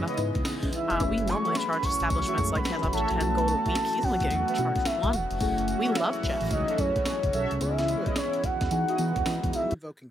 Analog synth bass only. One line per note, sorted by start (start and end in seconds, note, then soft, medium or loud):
0.18 0.31 G#2 medium
0.35 0.43 C#2 medium
0.63 0.70 C#3 loud
0.91 0.98 F1 loud
1.00 1.34 F#1 loud
1.83 1.90 A1 soft
2.01 2.08 A1 medium
2.11 2.24 C#2 medium
2.38 2.51 F#2 loud
2.83 2.91 F#1 loud
2.93 3.06 A1 medium
3.11 3.18 A#1 medium
3.21 3.55 B1 loud
4.03 4.10 C#2 soft
4.21 4.28 C#2 medium
4.31 4.44 E2 medium
4.58 4.72 B2 loud
5.03 5.11 B1 medium
5.13 5.27 E1 loud
5.31 5.38 F1 loud
5.41 5.75 F#1 loud
6.24 6.30 A1 soft
6.41 6.49 A1 loud
6.51 6.64 C#2 medium
6.78 6.92 F#2 loud
7.24 7.31 F#1 loud
7.34 7.47 B1 loud
7.52 7.59 C2 medium
7.61 7.95 C#2 loud
8.44 8.51 E2 soft
8.61 8.69 E2 medium
8.71 8.84 E3 loud
8.99 9.12 E3 loud
9.16 9.24 E2 medium
9.26 9.39 E3 loud
9.44 9.51 E2 loud
9.72 9.75 F2 loud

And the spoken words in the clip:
nothing. Uh, we normally charge establishments like he has up to ten gold a week. He's only getting charged one. We love Jeff here. Good. Good. I'm invoking